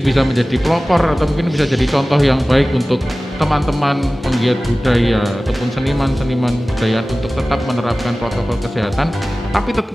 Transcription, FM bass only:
X:1
M:4/4
L:1/16
Q:"Swing 16ths" 1/4=98
K:Am
V:1 name="FM bass" clef=bass
A,,,2 z G,,, z A,,, A,,, z3 G,,, G,,, z2 A,,, ^C,, | D,,2 z A,,, z G,,, G,,, z3 F,,, F,,, z2 G,,, ^G,,, | A,,,2 z G,,, z A,,, A,,, z3 G,,, G,,, z2 A,,, ^C,, | D,,2 z A,,, z G,,, G,,, z2 G,, z G,, G,,, A,,, z B,,, |]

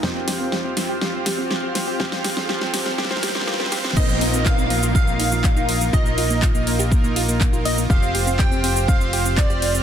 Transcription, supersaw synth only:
X:1
M:4/4
L:1/8
Q:1/4=122
K:Bbmix
V:1 name="Supersaw synth"
[CFGc]3 [CFGc] [CFGc]3 [CFGc] | [CFGc]2 [CFGc]2 [CFGc] [CFGc] [CFGc] [CFGc] | [B,EFB]3 [B,EFB]4- [B,EFB] | [B,EFB]3 [B,EFB]4- [B,EFB] |
[CFGc]3 [CFGc]4- [CFGc] |]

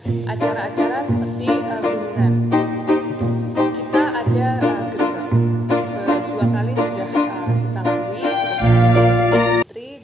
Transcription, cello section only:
X:1
M:3/4
L:1/8
Q:1/4=168
K:Bb
V:1 name="Cello section" clef=bass
B,,2 z4 | B,,2 z4 | B,,2 z4 | B,,2 z4 |
B,,2 z4 | B,,2 z4 | B,,2 z4 | B,,2 z4 |
B,,2 z4 |]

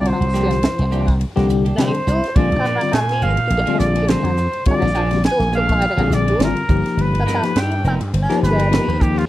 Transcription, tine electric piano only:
X:1
M:4/4
L:1/16
Q:"Swing 16ths" 1/4=104
K:Gphr
V:1 name="Tine electric piano"
[D,G,CF] z2 [D,G,CG] [CD] [CF] z3 [D,G,CG]2 z [D,G,CD] z [CG] z | [D,G,CF] z D [D,G,CF] z [CF] z3 [D,G,CF]2 z [D,G,CD] z [CF] z | [D,G,CF] z [CA] [D,G,CF] z4 z [D,G,CA]2 z [D,G,CF] z [F,^A,^DG]2- | [F,^A,^DG] z [D^A] [F,A,DG] z [DA] z3 [F,A,DG]2 z [F,A,DG] z [F,B,EG]2 |]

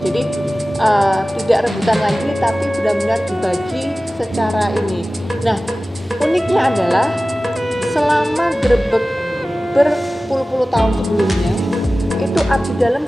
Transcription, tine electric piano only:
X:1
M:4/4
L:1/16
Q:"Swing 16ths" 1/4=112
K:F#m
V:1 name="Tine electric piano"
[D,A,=CE=F]12- [D,A,CEF]2 z2 | [F,,A,CEG]16 | [F,,A,CEG]16 | [A,,B,=CE=G]12- [A,,B,CEG]2 z2 |
z16 | [F,,A,CEG]2 z [F,,A,CEG]2 z [F,,A,CEA]3 z [F,,A,CEF]4- [F,,A,CEF] z |]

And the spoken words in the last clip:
Jadi uh, tidak rebutan lagi, tapi benar-benar dibagi secara ini. Nah uniknya adalah selama gerebek berpuluh-puluh tahun sebelumnya itu abdi dalam